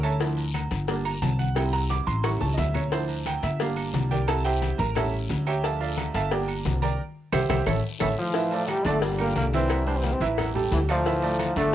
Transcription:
Already playing: upright bass D2, upright piano G3 C#4 E4
0.03 upright piano A4 C#5 E5 A5, low agogo, short guiro, claves, maracas
0.19 upright piano F3 D4 E4, cowbell, long guiro, maracas
0.37 low agogo, maracas
0.54 cowbell, high conga, low timbale, low agogo, short guiro, claves, maracas
0.71 upright bass G1, cowbell, short guiro, maracas
0.87 upright piano G3 A#3 D4, cowbell, high conga, low agogo, long guiro, maracas
1.05 upright piano A#5, high conga, low agogo, claves, maracas
1.22 upright bass C2, upright piano A5, cowbell, high conga, low timbale, low agogo, short guiro, maracas
1.39 upright piano F#5, high conga, short guiro, maracas
1.55 upright piano G3 C4 E4 G5, cowbell, high conga, low agogo, long guiro, claves, maracas
1.73 upright piano A#5, cowbell, low agogo
1.90 upright piano D6, cowbell, high conga, low timbale, short guiro, maracas
2.07 upright bass A1, upright piano C6, high conga, low agogo, short guiro, maracas
2.24 upright piano G3 C#4 E4 C#6, cowbell, high conga, low agogo, long guiro, claves, maracas
2.41 upright bass C#2, upright piano A5, low conga, maracas
2.54 upright piano D#5, low conga, low timbale, low agogo, short guiro
2.58 upright bass D2, upright piano E5, cowbell, maracas
2.74 upright piano C#5, low conga, low agogo, short guiro, claves, maracas
2.92 upright piano F3 D4 E4 C5, cowbell, high conga, long guiro, maracas
3.09 high conga, low agogo, maracas
3.26 upright piano G5, cowbell, high conga, low timbale, low agogo, short guiro, claves, maracas
3.43 upright bass G1, upright piano E5, cowbell, high conga, short guiro, maracas
3.60 upright piano G3 A#3 D4 F5, cowbell, high conga, low agogo, long guiro, maracas
3.76 high conga, low agogo, claves, maracas
3.94 upright bass C2, cowbell, high conga, low timbale, low agogo, short guiro, maracas
4.10 upright piano G4 A#4 D5 G5, high conga, short guiro, maracas
4.27 upright piano G3 C4 E4 A4 A5, cowbell, low agogo, long guiro, claves, maracas
4.45 upright piano G4 C5 E5 G5, cowbell, low agogo, maracas
4.61 cowbell, high conga, low timbale, short guiro, maracas
4.78 upright bass A1, upright piano A#4 A#5, low agogo, short guiro, maracas
4.95 upright piano G3 C#4 E4 A4 C#5 E5 A5, cowbell, high conga, low conga, low agogo, long guiro, claves, maracas
5.13 high conga, maracas
5.29 upright bass D2, cowbell, low timbale, low agogo, short guiro, maracas
5.47 upright piano G4 C#5 E5 G5, low agogo, short guiro, claves, maracas
5.63 upright piano F3 D4 A4 E5 F5 A5, cowbell, long guiro, maracas
5.80 upright piano F4 A4 D5 F5, low agogo
5.97 cowbell, high conga, low timbale, low agogo, short guiro, claves, maracas
6.14 upright bass G1, upright piano A4 E5 F5 A5, cowbell, short guiro, maracas
6.31 upright piano G3 A#3 D4 G4 A#4 D5 G5, cowbell, high conga, low agogo, long guiro, maracas
6.48 high conga, low agogo, claves
6.65 upright bass C2, cowbell, high conga, low timbale, low agogo, short guiro, maracas
6.82 upright piano A#4 D5 G5 A#5, high conga, short guiro, maracas
7.32 upright bass C2, upright piano G4 C5 E5, cowbell, high conga, high timbale, long guiro, claves, maracas
7.49 upright bass C2, upright piano G4 C5 E5, cowbell, high conga, high timbale, long guiro, claves, maracas
7.67 upright bass A1, upright piano A4 C#5 E5, cowbell, high conga, high timbale, long guiro, claves, maracas
7.99 upright bass A1, trombone section E3, upright piano A4 C#5 E5, cowbell, high conga, high timbale, long guiro, claves, maracas
8.18 trombone section A2 F3
8.34 upright piano E3 E4 E5, cowbell, maracas
8.51 upright piano A3 A4 D5, high conga, low agogo, maracas
8.68 trombone section G3, cowbell, high conga, low timbale, low agogo, short guiro, claves, maracas
8.85 upright bass G1, upright piano D3 D4 D5, trombone section A3, cowbell, short guiro, maracas
9.02 trombone section A#2 D3 G3, cowbell, low agogo, long guiro, maracas
9.18 upright piano G3 G4 A#4, trombone section A#3, low agogo, claves
9.36 upright bass C2, trombone section A#3, cowbell, high conga, low timbale, low agogo, short guiro, maracas
9.53 upright piano E3 E4 E5, trombone section E3 G3 C4, high conga, short guiro, maracas
9.70 cowbell, low agogo, long guiro, claves, maracas
9.84 upright piano G3 G4 C5, trombone section D4, cowbell, low agogo
9.94 trombone section C4
10.03 trombone section A#3, cowbell, high conga, low timbale, short guiro, maracas
10.12 trombone section C4
10.20 upright bass A1, upright piano E3 E4 E5, low agogo, short guiro, maracas
10.38 cowbell, high conga, low conga, low agogo, long guiro, claves, maracas
10.55 upright piano G3 G4 A4, high conga, low conga
10.71 upright bass D2, trombone section E3, cowbell, high conga, low timbale, low agogo, short guiro, maracas
10.89 trombone section A2 F3, upright piano A3 A4 D5, low agogo, short guiro, claves, maracas
11.06 upright piano E3 E4 E5, cowbell, long guiro, maracas
11.23 upright piano A3 A4 D5, low agogo, maracas
11.39 cowbell, high conga, low timbale, low agogo, short guiro, claves, maracas
11.56 upright bass G1, upright piano D3 D4 D5, trombone section D3 A3, cowbell, short guiro, maracas

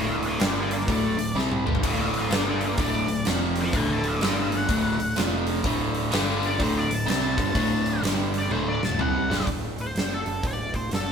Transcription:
Already playing: picked electric bass D1, overdriven electric guitar D2 A2 D3
0.09 lead electric guitar D5 F5
0.23 lead electric guitar D5, open hi-hat
0.27 lead electric guitar F5
0.40 picked electric bass G1, overdriven electric guitar G2 D3 G3, lead electric guitar F4, snare, open hi-hat
0.44 lead electric guitar D5
0.58 lead electric guitar F4 D5
0.71 lead electric guitar F4 D5, open hi-hat
0.88 picked electric bass D1, overdriven electric guitar D2 A2 D3, lead electric guitar D5, kick, open hi-hat
1.18 picked electric bass D1, overdriven electric guitar D2 A2, open hi-hat
1.35 picked electric bass C2, overdriven electric guitar C3 G3 C4, snare
1.52 high tom
1.65 picked electric bass G1, overdriven electric guitar G2 D3 G3, mid tom
1.75 floor tom
1.83 picked electric bass D1, overdriven electric guitar D2 A2 D3, lead electric guitar D5 F5, kick, open hi-hat, crash
2.00 lead electric guitar D5 F5
2.14 open hi-hat
2.19 lead electric guitar D5 F5
2.30 picked electric bass G1, overdriven electric guitar G2 D3 G3, lead electric guitar F4, snare, open hi-hat
2.35 lead electric guitar D5
2.49 lead electric guitar F4 D5
2.61 lead electric guitar F4 D5, open hi-hat
2.78 picked electric bass D1, overdriven electric guitar D2 A2 D3, lead electric guitar D5, kick, open hi-hat
3.08 picked electric bass D1, overdriven electric guitar D2 A2, open hi-hat
3.25 picked electric bass F1, overdriven electric guitar F2 C3 F3, snare, open hi-hat
3.56 open hi-hat
3.61 lead electric guitar F5 A5
3.73 picked electric bass D1, overdriven electric guitar D2 A2 D3, lead electric guitar F#5 A5, kick, open hi-hat
3.92 lead electric guitar F#5 A5
4.04 open hi-hat
4.08 lead electric guitar D5 F5
4.21 picked electric bass G1, overdriven electric guitar G2 D3 G3, lead electric guitar D5 F5, snare, open hi-hat
4.40 lead electric guitar D5 F5
4.52 open hi-hat
4.57 lead electric guitar F#5
4.68 picked electric bass D1, overdriven electric guitar D2 A2 D3, kick, open hi-hat
4.99 picked electric bass D1, overdriven electric guitar D2 A2, open hi-hat
5.16 picked electric bass F1, overdriven electric guitar F2 C3 F3, snare, open hi-hat
5.47 open hi-hat
5.64 picked electric bass D1, overdriven electric guitar D2 A2 D3, kick, open hi-hat
5.95 open hi-hat
6.12 picked electric bass G1, overdriven electric guitar G2 D3 G3, snare, open hi-hat
6.43 lead electric guitar D5, open hi-hat
6.59 picked electric bass D1, overdriven electric guitar D2 A2 D3, lead electric guitar C5, kick, open hi-hat
6.78 lead electric guitar D5
6.89 picked electric bass D1, overdriven electric guitar D2 A2, open hi-hat
6.94 lead electric guitar A5
7.06 picked electric bass C2, overdriven electric guitar C3 G3 C4, lead electric guitar A5, snare, open hi-hat
7.37 picked electric bass G1, overdriven electric guitar G2 D3 G3, kick, open hi-hat
7.54 picked electric bass D1, overdriven electric guitar D2 A2 D3, kick, open hi-hat
7.86 open hi-hat
8.02 picked electric bass G1, overdriven electric guitar G2 D3 G3, snare, open hi-hat
8.34 open hi-hat
8.38 lead electric guitar D5
8.50 picked electric bass D1, overdriven electric guitar D2 A2 D3, lead electric guitar C5, high tom
8.68 lead electric guitar D5
8.81 picked electric bass D1, overdriven electric guitar D2 A2, lead electric guitar A5, snare
8.90 mid tom
8.99 picked electric bass C2, overdriven electric guitar C3 G3 C4, lead electric guitar F#5, mid tom
9.29 picked electric bass G1, overdriven electric guitar G2 D3 G3, snare
9.40 snare
9.47 picked electric bass D1, kick, open hi-hat
9.78 picked electric bass D1, lead electric guitar C5, open hi-hat
9.95 picked electric bass F#1, snare, open hi-hat
10.14 lead electric guitar A4
10.26 picked electric bass F#1, open hi-hat
10.43 picked electric bass D1, lead electric guitar D5, kick, open hi-hat
10.74 picked electric bass D1, lead electric guitar C5, kick, open hi-hat
10.91 picked electric bass F#1, lead electric guitar A4, snare, open hi-hat

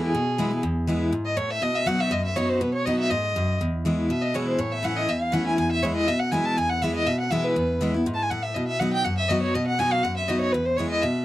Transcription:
Already playing: steel-string acoustic guitar E2 E3 G#3 B3 E4
0.02 fiddle G#4
0.15 steel-string acoustic guitar B2
0.38 steel-string acoustic guitar E3 G#3 B3 E4
0.51 steel-string acoustic guitar B3 E4
0.63 steel-string acoustic guitar E2
0.87 steel-string acoustic guitar E3 G#3 B3 E4
1.12 steel-string acoustic guitar G#2
1.26 fiddle D#5
1.37 steel-string acoustic guitar A2, fiddle C#5
1.50 fiddle E5
1.62 steel-string acoustic guitar B2, fiddle D#5
1.75 fiddle E5
1.86 steel-string acoustic guitar F#3 B3 D#4 F#4, fiddle F#5
2.00 fiddle E5
2.11 steel-string acoustic guitar F#2, fiddle D#5
2.25 fiddle E5
2.36 steel-string acoustic guitar F#3 B3 D#4 F#4, fiddle C#5
2.49 fiddle C5
2.61 steel-string acoustic guitar B2, fiddle B4
2.74 fiddle C#5
2.86 steel-string acoustic guitar F#3 B3 D#4 F#4, fiddle D#5
2.99 fiddle E5
3.10 steel-string acoustic guitar G#2, fiddle D#5
3.36 steel-string acoustic guitar F#2
3.61 steel-string acoustic guitar E2
3.85 steel-string acoustic guitar E3 G#3 B3 E4
4.09 steel-string acoustic guitar B2, fiddle E5
4.22 fiddle D#5
4.34 steel-string acoustic guitar E3 G#3 B3 E4, fiddle C#5
4.49 fiddle C5
4.59 steel-string acoustic guitar A2, fiddle C#5
4.72 fiddle E5
4.83 steel-string acoustic guitar E3 A3 C#4 E4, fiddle F#5
4.97 fiddle D#5
5.08 steel-string acoustic guitar E2, fiddle E5
5.22 fiddle F5
5.32 steel-string acoustic guitar E3 A3 C#4 E4, fiddle F#5
5.46 fiddle G#5
5.58 steel-string acoustic guitar E2, fiddle G#5
5.71 fiddle E5
5.82 steel-string acoustic guitar E3 G#3 B3 E4, fiddle C#5
5.96 fiddle D#5
6.08 steel-string acoustic guitar B2, fiddle E5
6.20 fiddle F#5
6.32 steel-string acoustic guitar E3 G#3 B3 E4, fiddle G#5
6.45 fiddle A5
6.57 steel-string acoustic guitar E2, fiddle G#5
6.70 fiddle F#5
6.82 steel-string acoustic guitar E3 G#3 B3 E4, fiddle E5
6.95 fiddle D#5
7.06 steel-string acoustic guitar B2, fiddle E5
7.20 fiddle F#5
7.31 steel-string acoustic guitar E3 G#3 B3 E4, fiddle E5
7.44 fiddle B4
7.56 steel-string acoustic guitar E2
7.81 steel-string acoustic guitar E3 G#3 B3 E4
7.94 steel-string acoustic guitar B3 E4
8.06 steel-string acoustic guitar G#2
8.14 fiddle A5
8.23 fiddle G#5
8.30 steel-string acoustic guitar A2, fiddle F#5
8.43 fiddle E5
8.55 steel-string acoustic guitar B2, fiddle D#5
8.67 fiddle E5
8.80 steel-string acoustic guitar F#3 B3 D#4 F#4, fiddle F#5
8.93 fiddle G5
9.05 steel-string acoustic guitar F#2, fiddle F#5
9.18 fiddle E5
9.29 steel-string acoustic guitar F#3 B3 D#4 F#4, fiddle D#5
9.42 fiddle C#5
9.54 steel-string acoustic guitar B2, fiddle D#5
9.67 fiddle F#5
9.79 steel-string acoustic guitar F#3 B3 D#4 F#4, fiddle G#5
9.92 fiddle F5
10.03 steel-string acoustic guitar F#2, fiddle F#5
10.17 fiddle E5
10.28 steel-string acoustic guitar F#3 B3 D#4 F#4, fiddle D#5
10.40 fiddle C#5
10.52 steel-string acoustic guitar E2, fiddle B4
10.65 fiddle C5
10.77 steel-string acoustic guitar E3 G#3 B3 E4, fiddle C#5
10.90 fiddle D#5
11.02 steel-string acoustic guitar B2, fiddle E5

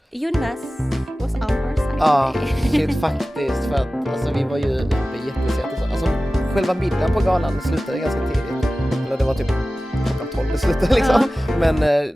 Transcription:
0.34 analog synth bass A1, grand piano C4 E4 G4 A4, clean electric guitar C4, kick, closed hi-hat
0.63 clean electric guitar D4, closed hi-hat
0.79 analog synth bass C2, muted clean electric guitar stroke
0.91 snare, clap, closed hi-hat
1.08 clean electric guitar E4
1.20 analog synth bass A1, muted clean electric guitar stroke, closed hi-hat
1.36 clean electric guitar C4
1.48 analog synth bass F1, grand piano C4 D4 G4 A4, muted clean electric guitar stroke, kick, closed hi-hat
1.77 analog synth bass G1, grand piano C4 D4 G4 C5, clean electric guitar C4, kick, closed hi-hat
1.93 clean electric guitar D4
2.06 clean electric guitar C4, snare, clap, closed hi-hat
2.22 analog synth bass C2
2.34 analog synth bass G1, grand piano A#3 C4 F4 A4, muted clean electric guitar stroke, closed hi-hat
2.50 analog synth bass F1, clean electric guitar A#3, kick
2.63 analog synth bass G1, clean electric guitar A#3, kick, closed hi-hat
2.91 clean electric guitar C4, closed hi-hat
3.07 analog synth bass D2, grand piano E5, muted clean electric guitar stroke
3.20 grand piano D5, snare, clap, closed hi-hat
3.36 clean electric guitar D4, grand piano A#4
3.48 analog synth bass C2, grand piano A#3 D4 F4 G4, muted clean electric guitar stroke, closed hi-hat
3.65 clean electric guitar A#3
3.77 analog synth bass C3, kick, high tom
3.93 analog synth bass C3
4.05 grand piano A#3 D4 F4 A4, clean electric guitar A#3, mid tom
4.22 analog synth bass C2, mid tom
4.34 analog synth bass C3, mid tom
4.50 clean electric guitar C4
4.63 analog synth bass C2, muted clean electric guitar stroke, floor tom
4.79 analog synth bass G1, clean electric guitar A#3, floor tom
4.91 analog synth bass A1, grand piano A3 C4 E4 F#4, clean electric guitar A3, string machine G4 E5 A5 C6, kick, crash
4.98 grand piano G4
5.20 muted clean electric guitar stroke, closed hi-hat
5.36 analog synth bass C2, clean electric guitar C4
5.48 grand piano C5, snare, clap, closed hi-hat
5.64 clean electric guitar D4, grand piano E5
5.77 analog synth bass A1, muted clean electric guitar stroke, closed hi-hat
5.93 clean electric guitar E4, grand piano C5
6.05 analog synth bass F1, grand piano A3 C4 D4 G4, string machine F5 D6, muted clean electric guitar stroke, kick, closed hi-hat
6.33 analog synth bass G1, grand piano A3 C4 D4 G4, clean electric guitar C4, kick, closed hi-hat
6.50 clean electric guitar A3
6.63 muted clean electric guitar stroke, snare, clap, closed hi-hat
6.79 analog synth bass C2
6.91 analog synth bass G1, string machine A#3 A5 C6, grand piano A#3 C4 F4 G#4, clean electric guitar A#3, closed hi-hat
6.98 grand piano A4
7.07 analog synth bass F1, clean electric guitar A#3, kick
7.20 analog synth bass G1, clean electric guitar A#3, kick, closed hi-hat
7.49 muted clean electric guitar stroke, closed hi-hat
7.65 analog synth bass D2, clean electric guitar C4
7.77 snare, clap, closed hi-hat
7.93 clean electric guitar D4
8.05 analog synth bass C2, grand piano A#3 D4 F4 G4, string machine G5, muted clean electric guitar stroke, closed hi-hat
8.22 clean electric guitar F4
8.34 analog synth bass C3, muted clean electric guitar stroke, kick, closed hi-hat
8.50 analog synth bass C3
8.63 grand piano A#3 D4 F4 G4, clean electric guitar D4, kick, closed hi-hat
8.79 analog synth bass C2, clean electric guitar C4
8.91 analog synth bass C3, snare, clap, closed hi-hat
9.20 analog synth bass C2, clean electric guitar A#3, kick, closed hi-hat
9.36 analog synth bass G1
9.48 analog synth bass A1, grand piano A3 C4 E4 G4, clean electric guitar A3, string machine A4 E5, kick, closed hi-hat
9.77 muted clean electric guitar stroke, closed hi-hat
9.93 analog synth bass C2, clean electric guitar C4
10.06 snare, clap, closed hi-hat
10.22 clean electric guitar D4
10.34 analog synth bass A1, muted clean electric guitar stroke, closed hi-hat
10.50 clean electric guitar E4
10.62 analog synth bass F1, grand piano A3 C4 D4 G4, string machine F5 D6, muted clean electric guitar stroke, kick, closed hi-hat
10.91 analog synth bass G1, grand piano A3 C4 D4 G#4, clean electric guitar C4, kick, closed hi-hat
10.98 grand piano A4
11.07 clean electric guitar A3
11.20 muted clean electric guitar stroke, snare, clap, closed hi-hat
11.36 analog synth bass C2
11.48 analog synth bass G1, grand piano A#3 C4 F4 A4, clean electric guitar A#3, string machine A#3 F5 A5 C6, closed hi-hat
11.64 analog synth bass F1, clean electric guitar A#3, kick
11.77 analog synth bass G1, clean electric guitar A#3, kick, closed hi-hat

